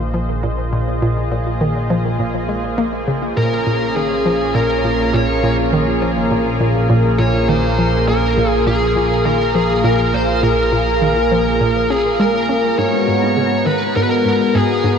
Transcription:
Already playing: analog synth bass A#1, analog synth pad A#3 F4 G#4 C5 D#5
0.14 synth arpeggio sound F3
0.43 synth arpeggio sound A#2
0.73 synth arpeggio sound A#2
1.02 synth arpeggio sound A#2
1.31 synth arpeggio sound A#2
1.61 synth arpeggio sound D#3
1.90 synth arpeggio sound F3
2.19 synth arpeggio sound A#2
2.49 synth arpeggio sound G#3
2.78 synth arpeggio sound A#3
3.08 synth arpeggio sound C#3
3.37 synth arpeggio sound A#2, analog synth pad C#4 A#4, lead electric guitar A#4
3.67 synth arpeggio sound A#2
3.96 synth arpeggio sound D#3, lead electric guitar G#4
4.26 synth arpeggio sound F3
4.55 synth arpeggio sound A#2, lead electric guitar A#4
4.84 synth arpeggio sound A#2
5.14 synth arpeggio sound A#2, lead electric guitar C#5
5.43 synth arpeggio sound A#2
5.73 synth arpeggio sound D#3
6.02 synth arpeggio sound F3
6.31 synth arpeggio sound A#2
6.61 synth arpeggio sound A#2
6.90 synth arpeggio sound A#2
7.19 synth arpeggio sound A#2, lead electric guitar C#5
7.49 synth arpeggio sound D#3, lead electric guitar C5
7.78 synth arpeggio sound F3
8.07 synth arpeggio sound A#2, lead electric guitar A#4, analog synth pad F5
8.37 synth arpeggio sound A#2
8.50 lead electric guitar G#4
8.67 synth arpeggio sound A#2, lead electric guitar G#4
8.96 synth arpeggio sound A#2
9.25 synth arpeggio sound D#3, lead electric guitar A#4
9.55 synth arpeggio sound F3, lead electric guitar G#4
9.84 synth arpeggio sound A#2, lead electric guitar A#4
10.14 synth arpeggio sound A#2, lead electric guitar C5
10.43 synth arpeggio sound A#2, lead electric guitar A#4
10.72 synth arpeggio sound A#2
11.02 synth arpeggio sound D#3
11.31 synth arpeggio sound F3
11.61 synth arpeggio sound A#2
11.90 synth arpeggio sound C#4, lead electric guitar G#4
12.20 synth arpeggio sound G#3, lead electric guitar A#4
12.49 synth arpeggio sound C#4
12.78 analog synth pad G#2 G#3 B3 F#4 A#5, synth arpeggio sound G#2, lead electric guitar C#5
13.08 synth arpeggio sound G#2
13.37 synth arpeggio sound C#3
13.66 synth arpeggio sound D#3, lead electric guitar B4
13.96 synth arpeggio sound G#2, lead electric guitar A#4
14.03 lead electric guitar B4
14.10 lead electric guitar A#4
14.25 synth arpeggio sound G#2
14.55 synth arpeggio sound G#2, lead electric guitar G#4
14.84 synth arpeggio sound G#2

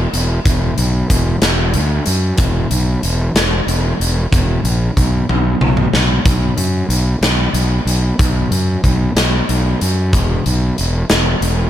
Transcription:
0.13 fingered electric bass E1, closed hi-hat
0.45 fingered electric bass E1, kick, closed hi-hat
0.78 fingered electric bass B1, closed hi-hat
1.10 fingered electric bass E1, kick, closed hi-hat
1.41 fingered electric bass E1, snare, closed hi-hat
1.74 fingered electric bass D2, closed hi-hat
2.06 fingered electric bass F#2, closed hi-hat
2.38 fingered electric bass E1, kick, closed hi-hat
2.70 fingered electric bass B1, closed hi-hat
3.03 fingered electric bass E1, closed hi-hat
3.34 fingered electric bass E1, snare, closed hi-hat
3.67 fingered electric bass E1, closed hi-hat
4.00 fingered electric bass E1, closed hi-hat
4.31 fingered electric bass E1, kick, closed hi-hat
4.64 fingered electric bass A#1, closed hi-hat
4.96 fingered electric bass B1, kick, closed hi-hat
5.29 fingered electric bass B1, high tom
5.61 fingered electric bass B1, mid tom
5.77 mid tom
5.93 fingered electric bass B1, snare
6.25 fingered electric bass B1, kick, closed hi-hat
6.57 fingered electric bass F#2, closed hi-hat
6.89 fingered electric bass B1, closed hi-hat
7.21 fingered electric bass B1, snare, closed hi-hat
7.53 fingered electric bass B1, closed hi-hat
7.85 fingered electric bass B1, closed hi-hat
8.19 fingered electric bass B1, kick, closed hi-hat
8.51 fingered electric bass F#2, closed hi-hat
8.83 fingered electric bass B1, kick, closed hi-hat
9.15 fingered electric bass B1, snare, closed hi-hat
9.49 fingered electric bass B1, closed hi-hat
9.81 fingered electric bass F#2, closed hi-hat
10.13 fingered electric bass E1, kick, closed hi-hat
10.46 fingered electric bass B1, closed hi-hat
10.78 fingered electric bass E1, closed hi-hat
11.10 fingered electric bass E1, snare, closed hi-hat
11.41 fingered electric bass E1, closed hi-hat

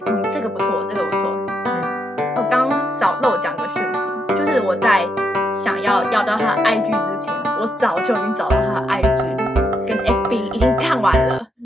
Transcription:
Already playing: kora D3 D4 F#4
0.06 kora G2
0.24 kora A4
0.59 kora G3
0.95 kora G4
1.12 kora G3
1.48 kora G4
1.65 kora B3
1.83 kora G4
2.18 kora D3
2.36 kora E4
2.70 kora D4
3.05 kora D4
3.23 kora D4
3.58 kora D4
3.76 kora F#4
3.94 kora D4
4.29 kora G2
4.47 kora A4
4.82 kora G3
5.17 kora G4
5.35 kora G3
5.70 kora G4
5.87 kora B3
6.04 kora G4
6.39 kora D3
6.57 kora E4
6.92 kora D4
7.27 kora D4
7.45 kora D4
7.80 kora D4
7.97 kora F#4
8.15 kora D4
8.50 kora C3, calabash thump, calabash click
8.77 calabash click
8.94 calabash click
9.03 kora C3, calabash thump
9.20 calabash click
9.38 kora A4
9.47 calabash click
9.55 kora G2, calabash thump
9.65 calabash click
9.73 calabash click
9.91 kora C5
9.99 calabash click
10.08 kora G3, calabash thump
10.25 calabash click
10.34 calabash click
10.51 calabash click
10.60 kora C3, calabash thump, calabash click
10.78 calabash click
10.87 calabash click
11.04 calabash click
11.13 kora C3, calabash thump
11.31 calabash click

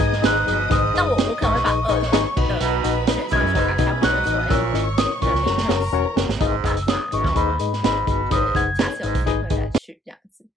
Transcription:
Already playing: violin section D#5 D#6, celesta G#6
0.00 fingered electric bass G#2, saxophone section B3 D#4 G#4, reed electric piano D#4 G#4 B4 D#5, kick
0.12 snare
0.22 fingered electric bass G#1, baritone saxophone G#2, reed electric piano D#4 G#4 B4 D#5, saxophone section D#4 G#4 B4, celesta F#6, snare, closed hi-hat
0.46 fingered electric bass G1, baritone saxophone B2, reed electric piano D#4 G#4 B4 D#5, closed hi-hat
0.70 fingered electric bass G#1, reed electric piano G#2 D#4 G#4 B4 D#5, baritone saxophone G#2, celesta D#6, kick, closed hi-hat
0.94 fingered electric bass F#1, reed electric piano D#4 G#4 B4 D#5, closed hi-hat
1.17 reed electric piano D#4 G#4 B4 C#5, snare, closed hi-hat
1.41 fingered electric bass G#1, baritone saxophone G#2, reed electric piano D#4 G#4 B4 D#5, celesta C#6, kick, closed hi-hat
1.54 fingered electric bass B1, snare
1.65 fingered electric bass A#1, reed electric piano D#4 G#4 B4 D#5, closed hi-hat
1.88 fingered electric bass A#1, reed electric piano D#4 G#4 B4 D#5, violin section C#5 C#6, closed hi-hat
2.02 snare
2.12 fingered electric bass G#1, reed electric piano D#4 G#4 B4 D#5, snare, closed hi-hat
2.37 fingered electric bass B1, reed electric piano B2 D#4 F#4 B4 D#5, violin section B4 B5, kick, crash
2.49 fingered electric bass A#1
2.60 fingered electric bass B1, baritone saxophone B2, saxophone section F#3 B3 D#4, closed hi-hat
2.84 fingered electric bass A#1, reed electric piano D#4 F#4 B4 D#5, closed hi-hat
3.07 saxophone section B3 D#4 F#4, reed electric piano D#4 F#4 B4 D#5, snare, closed hi-hat
3.31 fingered electric bass B1, baritone saxophone F#2, saxophone section C#4 E4 G#4, reed electric piano D#4 F#4 B4 D#5, celesta G#6, kick, closed hi-hat
3.43 fingered electric bass F#2
3.54 fingered electric bass F#1, baritone saxophone G#2, saxophone section B3 D#4 F#4, reed electric piano D#4 F#4 B4 D#5, kick, closed hi-hat
3.78 fingered electric bass B2, saxophone section C#4 E4 G#4, reed electric piano D#4 F#4 B4 D#5, kick, closed hi-hat
4.02 fingered electric bass B1, baritone saxophone G#2, reed electric piano D#4 F#4 B4 C#5, saxophone section D#4 F#4 B4, violin section D#5 D#6, celesta F#6, snare, closed hi-hat
4.25 fingered electric bass A1, baritone saxophone B2, reed electric piano D#4 F#4 B4 D#5, closed hi-hat
4.49 fingered electric bass A#1, reed electric piano A#2 C#4 E4 A#4 C#5, baritone saxophone A#2, violin section C#5 C#6, celesta E6, kick, closed hi-hat
4.73 fingered electric bass G#1, reed electric piano C#4 E4 A#4 D#5, closed hi-hat
4.98 reed electric piano C#4 E4 A#4 C#5, celesta D#6, snare, closed hi-hat
5.21 fingered electric bass A#1, baritone saxophone A#2, reed electric piano C#4 E4 A#4 C#5, celesta C#6, kick, closed hi-hat
5.34 fingered electric bass C#2, snare
5.45 fingered electric bass F#1, reed electric piano C#4 F#4 A#4 C#5, violin section A#4 A#5, snare
5.58 snare
5.68 fingered electric bass F#1, reed electric piano C#4 F#4 A#4 C#5, snare
5.92 fingered electric bass E1, reed electric piano C#4 F#4 A#4 C#5
6.16 fingered electric bass F#1, reed electric piano C#4 F#4 A#4 C#5, snare
6.29 fingered electric bass G#1, snare
6.41 fingered electric bass G#1, reed electric piano G#2 D#4 G#4 B4 D#5, baritone saxophone G#2, kick, closed hi-hat
6.64 fingered electric bass F#1, reed electric piano D#4 G#4 B4 D#5, celesta E6, kick, closed hi-hat
6.77 closed hi-hat
6.83 celesta E6
6.87 reed electric piano D#4 G#4 B4 C#5, celesta D#6, snare, closed hi-hat
7.12 fingered electric bass G#1, baritone saxophone F#2, reed electric piano D#4 G#4 B4 D#5, celesta C#6, closed hi-hat
7.24 fingered electric bass D#2, kick, snare
7.35 fingered electric bass D#2, baritone saxophone G#2, reed electric piano D#4 G#4 B4 D#5, celesta B5, kick, closed hi-hat
7.59 fingered electric bass G#2, reed electric piano D#4 G#4 B4 D#5, closed hi-hat
7.73 snare
7.83 fingered electric bass G#1, baritone saxophone G#2, reed electric piano D#4 G#4 B4 D#5, celesta B5, snare, closed hi-hat
8.07 fingered electric bass G1, baritone saxophone B2, reed electric piano D#4 G#4 B4 D#5, kick, closed hi-hat
8.31 fingered electric bass G#1, reed electric piano G#2 D#4 G#4 B4 C#5, baritone saxophone G#2, celesta D#6, kick, closed hi-hat
8.55 fingered electric bass F#1, reed electric piano D#4 G#4 B4 F#5, celesta G#6, kick, closed hi-hat
8.79 reed electric piano D#4 G#4 B4 C#5, snare, closed hi-hat
9.03 fingered electric bass G#1, baritone saxophone G#2, reed electric piano D#4 G#4 B4 D#5, closed hi-hat
9.15 fingered electric bass B1, kick, closed hi-hat
9.26 fingered electric bass G#1, reed electric piano D#4 G#4 B4 D#5, kick, closed hi-hat
9.50 fingered electric bass G#1, reed electric piano D#4 G#4 B4 D#5, kick, closed hi-hat
9.74 fingered electric bass F#1, reed electric piano D#4 G#4 B4, snare, closed hi-hat

